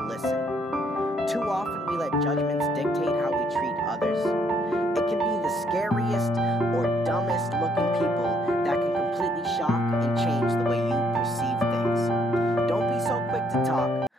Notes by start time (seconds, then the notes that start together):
Already playing: C3 D4 G4 E5 E6
0.00 D6
0.23 C4 E5
0.48 G4
0.72 D4 D6
0.96 G4
1.18 E5
1.42 D6
1.66 E6
1.88 D6
2.13 D3 A5
2.37 D5
2.60 A5
2.85 F4
3.07 D5
3.33 A5
3.55 A#5
3.78 A5
4.02 A3 D5
4.25 F4
4.49 A5
4.72 F4
4.97 D5
5.20 A5
5.44 A#5
5.68 A5
5.91 A#2 G5
6.13 D5
6.37 G5
6.60 F4
6.84 D5
7.06 G5
7.30 A5
7.53 G5
7.77 F3 D5
8.01 F4
8.24 G5
8.48 F4
8.72 D5
8.95 G5
9.20 A5
9.45 G5
9.68 A#2 G5
9.93 D5
10.17 G5
10.42 F4
10.66 D5
10.91 G5
11.15 A5
11.39 G5
11.61 A#2 D5
11.85 F4
12.10 G5
12.33 F4
12.57 D5
12.81 G5
13.06 A5
13.29 G5
13.54 C3 G5
13.78 D5
14.02 G5